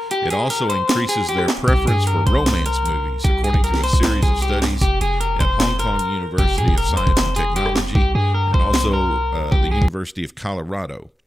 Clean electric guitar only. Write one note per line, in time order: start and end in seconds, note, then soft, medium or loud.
0.11 0.27 G4 loud
0.31 0.47 G#4 medium
0.50 0.67 A#4 medium
0.69 1.06 C5 medium
1.09 1.25 G#4 medium
1.29 1.45 G4 medium
1.68 1.84 G4 medium
1.88 2.04 G#4 medium
2.07 2.23 A#4 medium
2.27 2.63 C5 medium
2.66 3.21 A#4 medium
3.24 3.41 G4 loud
3.44 3.60 G#4 medium
3.64 3.80 A#4 medium
3.84 4.20 C5 medium
4.23 4.39 G#4 medium
4.42 4.58 G4 medium
4.82 4.98 G4 loud
5.01 5.18 G#4 medium
5.20 5.37 A#4 medium
5.40 5.77 C5 medium
5.80 6.35 A#4 medium
6.39 6.55 G4 loud
6.58 6.74 G#4 medium
6.78 6.94 A#4 medium
6.97 7.34 C5 medium
7.36 7.53 G#4 medium
7.56 7.72 G4 medium
7.95 8.12 G4 medium
8.15 8.31 G#4 medium
8.34 8.51 A#4 medium
8.54 8.91 C5 medium
8.93 9.49 A#4 medium
9.52 9.68 G4 loud
9.71 9.88 G#4 medium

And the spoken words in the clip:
It also increases their preference for romance movies, according to a series of studies at Hong Kong University of Science and Technology and also uh, the University of Colorado.